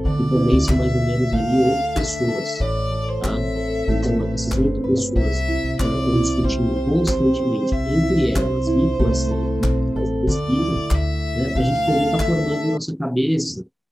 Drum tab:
CP |--x---x-|--x---x-|--x---x-|--x---x-|
BD |o-o-o-o-|o-o-o-o-|o-o-o-o-|o-o-o-o-|

CP |--x---x-|
BD |o-o-o-o-|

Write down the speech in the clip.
que também são mais ou menos ali oito pessoas. Tá? Então, essas oito pessoas uh, estão discutindo constantemente entre elas e com essa equipe que faz a pesquisa, né, para a gente poder estar tá formando nossa cabeça